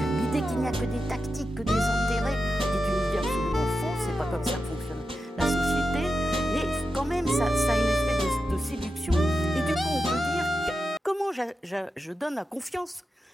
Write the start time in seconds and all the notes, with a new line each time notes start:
Already playing: D2 D#3 C4 D4 F#4 A4
0.44 G4
0.73 G#1, brush sweep, snare, hi-hat pedal
1.65 G1 F3 G3 A#3 F4 G4 A4 F5, brush sweep, snare
2.23 D5
2.31 D#5
2.60 D5, brush sweep, snare, hi-hat pedal
3.21 A#3 D4 G4 C5, snare
3.52 A#1 A4, brush sweep
4.46 brush sweep, snare, hi-hat pedal
5.09 muted upright bass stroke, snare
5.38 F1 D#3 F3 G#3 C4 D#4 F4 A#4 D5 F5, brush sweep, snare
5.43 G#4
6.04 D#5
6.32 brush sweep, snare, hi-hat pedal
6.94 snare
7.25 A#1 D3 C4 D4 G4 G#4 D5 G5, brush sweep, snare
8.19 brush sweep, snare, hi-hat pedal
8.28 C5
8.48 D2
8.78 E2, snare
9.08 D#2 F3 G3 F4, brush sweep, snare
9.15 D#4 G4 D#5
9.57 D5
9.76 G5
10.04 F5, brush sweep, snare, hi-hat pedal
10.66 D#5, muted upright bass stroke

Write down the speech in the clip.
L'idée qu'il n'y a que des tactiques, que des intérêts, qui est une idée absolument fausse, c'est pas comme ça que fonctionne la société, mais quand même ça, ça a une espèce de, de séduction. Et du coup, on peut dire que- comment je donne la confiance